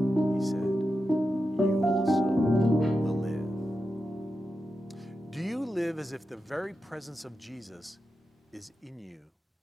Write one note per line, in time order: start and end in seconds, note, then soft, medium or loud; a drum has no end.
0.00 2.56 C3 medium
0.00 1.55 G3 soft
0.00 0.15 D#4 soft
0.00 downlifter medium
0.16 1.08 D#4 soft
0.62 2.56 G4 soft
1.09 2.06 D#4 soft
1.59 2.52 G3 soft
1.59 1.82 D5 soft
1.83 2.06 F5 soft
2.07 2.57 D#4 soft
2.07 2.55 G5 soft
2.37 6.34 D#2 soft
2.45 6.42 A#2 soft
2.54 6.51 G3 soft
2.62 6.60 A#3 soft
2.71 6.69 D#4 soft
2.80 6.77 A#4 soft